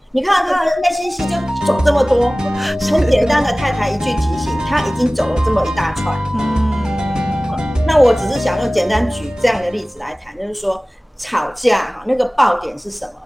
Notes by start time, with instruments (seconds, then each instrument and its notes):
0.60 flute D#5
0.89 flute F5
1.04 flute G5
1.19 fingered electric bass C2, nylon-string guitar C3 G3 A#3 D#4, cavaquinho D#4 A#4 C5 D#5, flute G5, pandeiro, shaker, surdo
1.34 cavaquinho A#4 C5 D#5, pandeiro, shaker
1.47 flute A#5, muted cavaquinho stroke, pandeiro
1.61 fingered electric bass G2, nylon-string guitar G3 A#3 D#4, cavaquinho A#4 C5 D#5, pandeiro, shaker
1.78 fingered electric bass G2, nylon-string guitar G2, pandeiro, shaker, surdo
1.94 nylon-string guitar G3 A#3 D#4, cavaquinho A#4 C5 D#5, pandeiro, shaker
2.07 cavaquinho D#4 A#4 C5 D#5, flute G#5, pandeiro, shaker
2.21 fingered electric bass C2, nylon-string guitar G3 A#3 D#4, cavaquinho A#4 C5 D#5, flute G5, pandeiro, shaker
2.38 fingered electric bass G2, nylon-string guitar C3 G3 A#3 D#4, cavaquinho D#4 A#4 C5 D#5, pandeiro, shaker, surdo
2.54 cavaquinho A#4 C5 D#5, pandeiro, shaker
2.67 flute D#5, muted cavaquinho stroke, pandeiro
2.81 fingered electric bass G2, nylon-string guitar G3 A#3 D#4, cavaquinho A#4 C5 D#5, pandeiro, shaker
2.98 fingered electric bass C2, nylon-string guitar G2, cavaquinho D#4 A#4 C5 D#5, flute D#5, pandeiro, shaker, surdo
3.14 pandeiro, shaker
3.26 nylon-string guitar G3 A#3 D#4, cavaquinho D#4 A#4 C5 D#5, flute F5, pandeiro
3.40 fingered electric bass A#1, cavaquinho A#4 C5 D#5, flute G5, pandeiro, shaker
3.57 fingered electric bass G#1, nylon-string guitar G#2 F3 C4 D#4, cavaquinho F4 G#4 C5 D#5, flute G5, pandeiro, shaker, surdo
3.73 cavaquinho G#4 C5 D#5, pandeiro, shaker
3.86 muted cavaquinho stroke, pandeiro
3.99 fingered electric bass D#2, nylon-string guitar F3 C4 D#4, cavaquinho G#4 C5 D#5, flute G#5, pandeiro, shaker
4.17 fingered electric bass D#2, nylon-string guitar D#3, pandeiro, shaker, surdo
4.33 nylon-string guitar F3 C4 D#4, cavaquinho G#4 C5 D#5, pandeiro, shaker
4.46 cavaquinho F4 G#4 C5 D#5, flute A#5, pandeiro, shaker, surdo
4.59 fingered electric bass G#1, nylon-string guitar F3 C4 D#4, cavaquinho G#4 C5 D#5, pandeiro, shaker
4.76 fingered electric bass D#2, nylon-string guitar G#2 F3 C4 D#4, cavaquinho F4 G#4 C5 D#5, pandeiro, shaker, surdo
4.92 cavaquinho G#4 C5 D#5, pandeiro, shaker
5.05 muted cavaquinho stroke, pandeiro, shaker
5.18 fingered electric bass D#2, nylon-string guitar F3 C4 D#4, cavaquinho G#4 C5 D#5, pandeiro, shaker
5.36 fingered electric bass G#1, nylon-string guitar D#3, cavaquinho F4 G#4 C5 D#5, flute C6, pandeiro, shaker, surdo
5.53 pandeiro, shaker
5.64 nylon-string guitar F3 C4 D#4, cavaquinho F4 G#4 C5 D#5, flute C6, pandeiro
5.79 fingered electric bass G#1, cavaquinho G#4 C5 D#5, flute B5, pandeiro, shaker
5.96 fingered electric bass G1, nylon-string guitar G2 F3 B3 D4, cavaquinho D4 G4 B4 F5, pandeiro, shaker, surdo
6.11 cavaquinho G4 B4 F5, pandeiro, shaker
6.25 muted cavaquinho stroke, pandeiro
6.38 fingered electric bass D2, nylon-string guitar F3 B3 D4, cavaquinho G4 B4 F5, pandeiro, shaker
6.55 fingered electric bass D2, nylon-string guitar D3, pandeiro, shaker, surdo
6.71 nylon-string guitar F3 B3 D4, cavaquinho G4 B4 F5, pandeiro, shaker
6.85 cavaquinho D4 G4 B4 F5, flute G5, pandeiro, shaker
6.97 fingered electric bass G1, nylon-string guitar F3 B3 D4, cavaquinho G4 B4 F5, pandeiro, shaker
7.15 fingered electric bass D2, nylon-string guitar G2 F3 B3 D4, cavaquinho D4 G4 B4 F5, pandeiro, shaker, surdo
7.31 cavaquinho G4 B4 F5, pandeiro, shaker
7.44 muted cavaquinho stroke, pandeiro
7.57 fingered electric bass D2, nylon-string guitar F3 B3 D4, cavaquinho G4 B4 F5, pandeiro, shaker
7.75 fingered electric bass G1, nylon-string guitar D3, cavaquinho D4 G4 B4 F5, flute D#5, pandeiro, shaker, surdo
7.91 pandeiro, shaker
8.03 nylon-string guitar F3 B3 D4, cavaquinho D4 G4 B4 F5, flute F5, pandeiro
8.17 fingered electric bass B1, cavaquinho G4 B4 F5, flute G5, pandeiro, shaker
8.34 fingered electric bass C2, nylon-string guitar C3 A#3 D#4 G4, cavaquinho D#4 A#4 C5 D#5, flute D#5, pandeiro, shaker, surdo
8.50 cavaquinho A#4 C5 D#5, pandeiro, shaker
8.63 nylon-string guitar A#3 D#4 G4, muted cavaquinho stroke, pandeiro
8.77 fingered electric bass G2, cavaquinho A#4 C5 D#5, flute D5, pandeiro, shaker
8.94 nylon-string guitar G2 A#3 D#4 G4, fingered electric bass G2, pandeiro, shaker, surdo
9.09 nylon-string guitar A#3 D#4 G4, cavaquinho A#4 C5 D#5, pandeiro, shaker
9.23 cavaquinho D#4 A#4 C5 D#5, flute D5, pandeiro, shaker
9.37 fingered electric bass C2, cavaquinho A#4 C5 D#5, pandeiro, shaker
9.53 fingered electric bass G2, nylon-string guitar C3 A#3 D#4 G4, cavaquinho D#4 A#4 C5 D#5, flute C5, pandeiro, shaker, surdo
9.70 cavaquinho A#4 C5 D#5, pandeiro, shaker
9.83 muted cavaquinho stroke, pandeiro
9.96 fingered electric bass G2, cavaquinho A#4 C5 D#5, pandeiro, shaker
10.13 fingered electric bass C2, nylon-string guitar G2 A#3 D#4 G4, cavaquinho D#4 A#4 C5 D#5, pandeiro, tamborim, shaker, surdo
10.29 surdo, pandeiro, shaker
10.42 fingered electric bass D2, cavaquinho D#4 A#4 C5 D#5, pandeiro
10.56 fingered electric bass C2, nylon-string guitar A#3 D#4 G4, cavaquinho A#4 C5 D#5, pandeiro, shaker, surdo